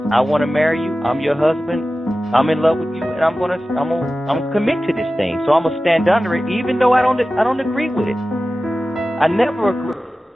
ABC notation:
X:1
M:3/4
L:1/8
Q:1/4=90
K:G#m
V:1 name="Grand piano"
z3 e2 z | z3 d2 z | z3 e2 z | z3 d2 z |
z3 e2 z |]
V:2 name="Grand piano"
G,, B, E2 E B, | G,, B, F2 F B, | C, C E2 E C | G,, B, F2 F B, |
G,, B, E2 E B, |]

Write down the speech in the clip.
I want to marry you. I'm your husband. I'm in love with you, and I'm going to I'm going I'm going to commit to this thing. So I'm going to stand under it, even though I don't I don't agree with it. I never agree